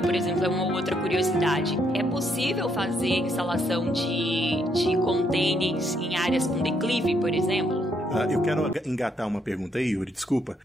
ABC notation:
X:1
M:4/4
L:1/16
Q:1/4=137
K:Bbm
V:1 name="Nylon-string guitar"
F3 G4- G A2 G2 F2 E2 | C3 D6 B,2 C D4 | E3 D6 E2 F G2 F2 | D3 E6 C2 D E4 |
F3 G4- G A2 G2 F2 E2 |]
V:2 name="Clean electric guitar" clef=bass
A,,2 E,2 A,2 C2 E2 A,,2 E,2 A,2 | B,,2 F,2 B,2 D2 F2 B,,2 F,2 B,2 | B,,2 F,2 B,2 D2 F2 B,,2 F,2 B,2 | E,2 G,2 B,2 E2 F2 E,2 G,2 B,2 |
A,,2 E,2 A,2 C2 E2 A,,2 E,2 A,2 |]